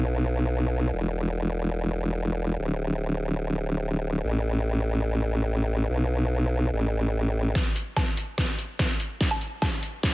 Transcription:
Already playing: wobble bass B1
0.93 wobble bass E1
2.59 wobble bass D1
4.24 wobble bass A1
5.90 wobble bass B1
6.72 wobble bass A1
7.55 kick, snare
7.76 closed hi-hat
7.96 kick, snare, low woodblock
8.17 closed hi-hat
8.38 kick, snare
8.59 closed hi-hat
8.79 kick, snare, closed hi-hat
9.00 closed hi-hat
9.21 kick, snare
9.31 low woodblock
9.41 closed hi-hat
9.62 kick, snare, low woodblock
9.83 closed hi-hat
10.03 kick, snare

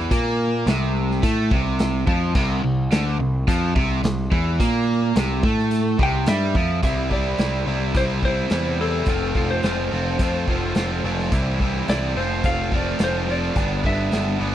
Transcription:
Already playing: overdriven electric guitar E3
0.11 picked electric bass A#2, overdriven electric guitar A#3, kick, closed hi-hat
0.66 picked electric bass C2, overdriven electric guitar C3, snare, closed hi-hat
1.11 snare
1.23 picked electric bass A2, overdriven electric guitar A3, kick, closed hi-hat
1.51 picked electric bass C2, overdriven electric guitar C3, kick
1.79 snare, closed hi-hat
2.07 picked electric bass F2, overdriven electric guitar F3, kick
2.35 picked electric bass C2, overdriven electric guitar C3, kick, crash
2.63 picked electric bass C2, overdriven electric guitar C3
2.91 picked electric bass D2, overdriven electric guitar D3, snare, closed hi-hat
3.19 picked electric bass C2, overdriven electric guitar C3
3.48 picked electric bass F2, overdriven electric guitar F3, kick, closed hi-hat
3.75 picked electric bass C2, overdriven electric guitar C3, kick
4.03 picked electric bass C2, overdriven electric guitar C3, snare, closed hi-hat
4.31 picked electric bass E2, overdriven electric guitar E3, kick
4.60 picked electric bass A#2, overdriven electric guitar A#3, kick, closed hi-hat
5.16 picked electric bass C2, overdriven electric guitar C3, snare, closed hi-hat
5.43 picked electric bass A2, overdriven electric guitar A3, kick
5.58 snare
5.71 closed hi-hat
5.99 picked electric bass C2, overdriven electric guitar C3, electric slide guitar G5, kick
6.26 picked electric bass G2, overdriven electric guitar G3, electric slide guitar E5, snare, closed hi-hat
6.55 picked electric bass F2, overdriven electric guitar F3, kick
6.83 picked electric bass C2, overdriven electric guitar C3 G3 C4 E4, electric slide guitar E5, kick, closed hi-hat
7.10 overdriven electric guitar C3 G3 C4 E4, electric slide guitar D5, kick
7.38 picked electric bass C2, overdriven electric guitar C3 G3 C4 E4, snare, closed hi-hat
7.66 picked electric bass C2, overdriven electric guitar C3 G3 C4 E4
7.95 picked electric bass C2, overdriven electric guitar C3 G3 C4 E4, electric slide guitar C5, kick, closed hi-hat
8.23 overdriven electric guitar C3 G3 C4 E4, electric slide guitar C5, kick
8.50 picked electric bass E2, overdriven electric guitar C3 G3 C4 E4, snare, closed hi-hat
8.80 overdriven electric guitar C3 G3 C4 E4, electric slide guitar A4
9.06 picked electric bass F1, overdriven electric guitar F3 A3 C4 F4, kick, closed hi-hat
9.35 picked electric bass F1, overdriven electric guitar F3 A3 C4 F4, kick
9.51 electric slide guitar C5
9.63 picked electric bass F1, overdriven electric guitar F3 A3 C4 F4, electric slide guitar C5, snare, closed hi-hat
9.92 picked electric bass F1, overdriven electric guitar F3 A3 C4 F4
10.19 picked electric bass F2, overdriven electric guitar F3 A3 C4 F4, kick, closed hi-hat
10.48 picked electric bass F1, overdriven electric guitar F3 A3 C4 F4, kick
10.75 picked electric bass F1, overdriven electric guitar F3 A3 C4 F4, snare, closed hi-hat
11.04 picked electric bass F1, overdriven electric guitar F3 A3 C4 F4, snare
11.19 snare
11.32 picked electric bass C2, overdriven electric guitar C3 E3 G3 C4 E4, kick, closed hi-hat
11.60 overdriven electric guitar C3 E3 G3 C4 E4, kick
11.88 picked electric bass C2, overdriven electric guitar C3 E3 G3 C4 E4, electric slide guitar D5, snare, closed hi-hat
12.16 picked electric bass F1, overdriven electric guitar F3 A3 C4 F4, electric slide guitar C5
12.44 picked electric bass F1, overdriven electric guitar F3 A3 C4 F4, electric slide guitar F5, kick, closed hi-hat
12.72 overdriven electric guitar F3 A3 C4 F4, electric slide guitar D5, kick
12.99 picked electric bass F1, overdriven electric guitar F3 A3 C4 F4, snare, closed hi-hat
13.04 electric slide guitar C5
13.28 overdriven electric guitar F3 A3 C4 F4, electric slide guitar D5
13.55 picked electric bass G1, overdriven electric guitar G2 D3 G3 B3 D4, kick, closed hi-hat
13.84 picked electric bass G1, overdriven electric guitar G2 D3 G3 B3 D4, electric slide guitar E5, kick
14.12 picked electric bass G1, overdriven electric guitar G2 D3 G3 B3 D4, snare, closed hi-hat
14.39 picked electric bass G1, overdriven electric guitar G2 D3 G3 B3 D4

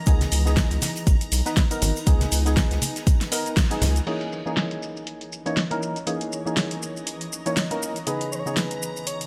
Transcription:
Already playing: ambient pad D#5 A#5, string machine A#5
0.06 analog synth bass C#2, synth stab B3 D#4 G#4, ambient pad D#4, kick, closed hi-hat, shaker
0.21 snare, closed hi-hat, high conga, shaker
0.32 analog synth bass C#2, open hi-hat, shaker
0.45 synth stab B3 D#4 G#4, snare, shaker
0.57 kick, snare, closed hi-hat, shaker
0.62 ambient pad B4
0.71 analog synth bass C#2, snare, closed hi-hat, shaker
0.81 snare, open hi-hat, high conga, shaker
0.96 closed hi-hat, shaker
1.07 analog synth bass G#1, kick, closed hi-hat, shaker
1.21 closed hi-hat, shaker
1.32 analog synth bass B1, open hi-hat, shaker
1.45 synth stab B3 D#4 B4, ambient pad G#5, snare, closed hi-hat, shaker
1.56 kick, snare, closed hi-hat, shaker
1.71 synth stab B3 D#4 A#4, closed hi-hat, shaker
1.82 analog synth bass G#1, open hi-hat, low conga, shaker
1.96 shaker
2.06 analog synth bass C#2, synth stab B3 D#4 G#4, kick, closed hi-hat, shaker
2.21 snare, closed hi-hat, high conga, shaker
2.31 analog synth bass C#2, open hi-hat, shaker
2.45 synth stab B3 D#4 G#4, snare, closed hi-hat, shaker
2.56 kick, snare, closed hi-hat, shaker
2.71 analog synth bass C#2, snare, closed hi-hat, shaker
2.82 open hi-hat, high conga, shaker
2.96 snare, closed hi-hat, shaker
3.07 kick, closed hi-hat, shaker
3.21 snare, closed hi-hat, shaker
3.31 synth stab B3 D#4 A#4, open hi-hat, shaker
3.46 closed hi-hat, shaker
3.57 kick, snare, closed hi-hat, shaker
3.71 synth stab B3 D#4 G#4, closed hi-hat, shaker
3.82 analog synth bass C#2, snare, open hi-hat, high conga, low conga, shaker
3.96 closed hi-hat, shaker
4.06 synth stab E3 A#3 C#4 D#4 G#4, ambient pad E3, closed hi-hat, crash, shaker
4.21 closed hi-hat, shaker
4.32 shaker
4.42 synth stab E3 A#3, ambient pad C#5
4.46 synth stab C#4 D#4 G#4, shaker
4.57 snare, closed hi-hat, shaker
4.71 closed hi-hat, shaker
4.83 ambient pad D#5, shaker
4.97 shaker
5.04 ambient pad A#5, closed hi-hat, shaker
5.21 closed hi-hat, shaker
5.33 shaker
5.46 synth stab E3 A#3 C#4 D#4 C#5, closed hi-hat, shaker
5.57 snare, closed hi-hat, shaker
5.71 synth stab E3 A#3 C#4 D#4 A#4, closed hi-hat, shaker
5.83 shaker
5.96 closed hi-hat, shaker
6.06 synth stab E3 A#3 C#4 D#4 G#4, closed hi-hat, shaker
6.21 closed hi-hat, shaker
6.32 shaker
6.45 synth stab E3 A#3 C#4 D#4 G#4, shaker
6.57 snare, closed hi-hat, shaker
6.71 closed hi-hat, shaker
6.82 shaker
6.97 shaker
7.07 closed hi-hat, shaker
7.21 closed hi-hat, shaker
7.32 shaker
7.46 synth stab E3 A#3 C#4 D#4 C#5, closed hi-hat, shaker
7.57 snare, closed hi-hat, shaker
7.71 synth stab E3 A#3 C#4 D#4 A#4, closed hi-hat, shaker
7.82 shaker
7.96 closed hi-hat, shaker
8.06 synth stab C#3 B3 D#4 G#4, ambient pad C#3, soft synth lead B4, string machine A#5, closed hi-hat, shaker
8.21 closed hi-hat, shaker
8.32 soft synth lead B4 C#5, shaker
8.39 ambient pad D#4, soft synth lead C#5
8.45 synth stab C#3 B3 D#4 G#4, soft synth lead C#5, shaker
8.57 soft synth lead B4, snare, closed hi-hat, shaker
8.71 closed hi-hat, shaker
8.82 shaker
8.97 shaker
9.07 soft synth lead C#5, closed hi-hat, shaker
9.21 closed hi-hat, shaker

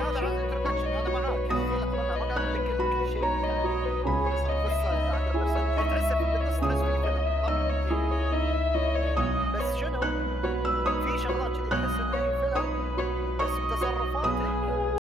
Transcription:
Already playing: felt piano B1 D#4 C#5 B5, sub bass B1, viola D#5
0.00 violin B4
0.21 violin F#4, felt piano F#4, viola C#5
0.44 violin B4
0.65 felt piano D#4 C#6, violin C#5
0.86 violin D#5
1.07 felt piano F#4, violin C#5
1.28 violin B4
1.50 felt piano B1 D#6, violin F#4, viola B4
1.72 violin B4
1.93 viola B4, felt piano C#5, violin C#5
2.15 violin D#5
2.35 felt piano D#4 F#6, violin C#5
2.58 violin B4
2.79 felt piano F#4 B5, violin F#4
3.00 violin B4
3.20 felt piano D#4 A#5, viola C#5, violin C#5
3.43 violin D#5
3.64 felt piano F#4, violin C#5, viola D#5
3.85 violin B4
4.05 felt piano C#2 B5, sub bass C#2, violin G#4, viola C#5
4.27 violin C#5
4.49 felt piano C#5, violin D#5, viola D#5
4.71 violin E5
4.91 felt piano D#4, violin D#5, viola E5
5.13 violin C#5
5.34 felt piano E4, violin G#4
5.55 violin C#5
5.77 felt piano D#4 C#6, violin D#5
5.98 violin E5
6.19 felt piano E4, violin D#5
6.41 violin C#5
6.61 felt piano C#2 D#6, violin G#4, viola C#5
6.83 violin C#5
7.04 felt piano C#5, violin D#5, viola D#5
7.26 violin E5
7.47 felt piano D#4 E6, viola C#5, violin D#5
7.69 violin C#5
7.90 felt piano E4, violin G#4, viola D#5
8.11 violin C#5
8.32 felt piano D#4, violin D#5, viola E5
8.53 violin E5
8.74 felt piano E4, viola C#5, violin D#5
8.95 violin C#5
9.17 sub bass B1, felt piano B1 D#6, violin C#5, viola D#5
9.59 viola B4, violin C#5, felt piano C#5
10.01 felt piano D#4 F#6, violin C#5
10.43 felt piano F#4, violin C#5
10.65 felt piano E6
10.86 felt piano D#4 D#6, violin C#5
11.29 felt piano F#4, violin C#5
11.71 felt piano B1 F#6, violin C#5, viola D#5
12.13 violin C#5, viola C#5, felt piano C#5
12.55 felt piano D#4 D#6, viola B4, violin C#5
12.97 felt piano F#4, violin C#5
13.39 felt piano D#4 C#6, violin C#5, viola D#5
13.81 felt piano F#4, violin C#5
14.23 sub bass B1, felt piano B1 D#6, violin G#4, viola B4
14.66 viola G#4, felt piano B4

